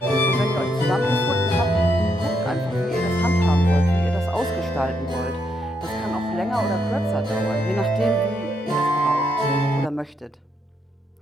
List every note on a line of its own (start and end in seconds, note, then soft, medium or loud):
0.05 0.76 A3 soft
0.05 0.77 E4 soft
0.05 0.78 A4 soft
0.05 0.79 A4 medium
0.05 0.34 D6 loud
0.10 0.32 C3 medium
0.10 0.31 C3 soft
0.33 0.54 B2 soft
0.33 0.55 B2 medium
0.33 0.80 C6 medium
0.57 0.79 C3 medium
0.57 0.78 C3 soft
0.78 1.03 D3 medium
0.78 1.02 D3 medium
0.78 1.48 F4 soft
0.78 1.49 B4 medium
0.78 1.49 B4 soft
0.78 0.88 B5 medium
1.03 1.26 B2 medium
1.03 1.26 B2 soft
1.03 1.50 A5 medium
1.28 1.49 G2 soft
1.28 1.50 G2 medium
1.47 1.72 G#3 soft
1.47 2.19 E4 soft
1.47 2.20 B4 soft
1.47 1.96 E5 medium
1.47 1.59 G#5 medium
1.51 1.73 E2 medium
1.51 1.73 E2 soft
1.75 1.97 F2 medium
1.75 1.96 F2 soft
1.75 2.21 B5 medium
1.98 2.21 G#2 medium
1.98 2.20 G#2 soft
2.18 2.44 A2 medium
2.18 2.89 A3 soft
2.18 2.90 E4 soft
2.18 2.91 C5 soft
2.23 2.44 A2 soft
2.23 2.46 D5 medium
2.45 2.68 C3 medium
2.45 2.68 C3 soft
2.45 2.69 C5 medium
2.70 2.92 B2 medium
2.70 2.92 B2 soft
2.70 2.93 B4 soft
2.90 4.33 A3 soft
2.90 4.34 F4 soft
2.90 3.68 A4 medium
2.90 4.35 C5 soft
2.94 4.35 F2 medium
2.94 4.35 F2 soft
2.94 3.43 C6 medium
3.42 3.66 A5 medium
3.67 4.38 C5 medium
3.67 3.89 G5 medium
3.90 4.41 F5 medium
4.35 5.63 E2 soft
4.35 5.08 A3 soft
4.35 5.09 A4 soft
4.35 5.10 C5 soft
4.35 5.06 E5 medium
4.39 5.61 E2 soft
4.39 5.13 C5 medium
5.08 5.81 B3 soft
5.08 5.82 G#4 soft
5.08 5.83 B4 soft
5.13 5.35 B5 medium
5.37 5.63 A5 medium
5.62 5.84 G#5 soft
5.81 6.53 A2 medium
5.81 6.53 C4 soft
5.81 6.53 E4 soft
5.81 6.55 A4 soft
5.81 6.35 A5 medium
5.86 6.53 A2 soft
6.33 6.59 F5 medium
6.53 7.27 G#2 medium
6.53 7.24 B3 soft
6.53 7.24 E4 soft
6.53 7.26 B4 soft
6.57 7.25 G#2 soft
6.57 7.25 B4 medium
6.57 7.06 E5 medium
7.04 7.27 D5 medium
7.24 8.01 A2 medium
7.24 8.65 C4 soft
7.24 8.66 E4 soft
7.24 8.66 A4 soft
7.24 7.52 C5 medium
7.29 7.96 A2 soft
7.29 8.02 C5 medium
7.52 7.58 D5 medium
7.75 7.98 E5 medium
7.99 8.70 A3 medium
7.99 8.65 A3 soft
7.99 8.73 B4 medium
7.99 8.25 D5 medium
8.47 8.53 C5 medium
8.66 9.36 A3 soft
8.66 9.39 F4 soft
8.66 9.39 A4 soft
8.71 9.41 D3 medium
8.71 9.38 D3 soft
8.71 9.87 A4 medium
8.71 9.19 C6 medium
9.18 9.43 B5 medium
9.37 9.87 A3 soft
9.37 9.87 E4 soft
9.37 9.87 A4 soft
9.41 9.87 C#3 medium
9.41 9.87 A5 medium